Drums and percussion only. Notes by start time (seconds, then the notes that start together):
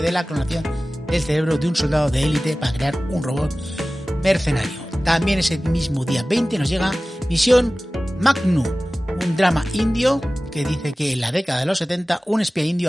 0.08 snare, closed hi-hat
0.36 kick, closed hi-hat
0.52 snare
0.65 kick, closed hi-hat
0.94 closed hi-hat
1.09 kick
1.22 closed hi-hat
1.51 closed hi-hat
1.79 kick, closed hi-hat
2.08 kick, closed hi-hat
2.23 cross-stick
2.36 snare, closed hi-hat
2.52 closed hi-hat
2.65 kick, closed hi-hat
2.80 snare
2.93 kick, closed hi-hat
3.22 closed hi-hat
3.37 kick
3.51 closed hi-hat
3.66 closed hi-hat
3.79 snare, closed hi-hat
4.08 kick, closed hi-hat
4.23 closed hi-hat
4.36 kick, closed hi-hat
4.65 snare, closed hi-hat
4.93 kick, closed hi-hat
5.09 snare
5.22 kick, closed hi-hat
5.51 closed hi-hat
5.66 kick
5.79 closed hi-hat
5.94 closed hi-hat
6.08 closed hi-hat
6.37 closed hi-hat
6.52 closed hi-hat
6.65 kick, closed hi-hat
6.93 snare, closed hi-hat
7.22 kick, closed hi-hat
7.51 kick, closed hi-hat
7.79 closed hi-hat
7.94 kick
8.08 closed hi-hat
8.23 closed hi-hat
8.36 snare, closed hi-hat
8.65 kick, closed hi-hat
8.80 closed hi-hat
8.94 kick, closed hi-hat
9.22 snare, closed hi-hat
9.50 kick, closed hi-hat
9.66 snare
9.79 kick, closed hi-hat
10.08 closed hi-hat
10.23 kick
10.36 closed hi-hat
10.65 closed hi-hat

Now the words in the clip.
de la clonación del cerebro de un soldado de élite para crear un robot mercenario. También ese mismo día 20 nos llega Misión Magnu, un drama indio que dice que en la década de los 70 un espía indio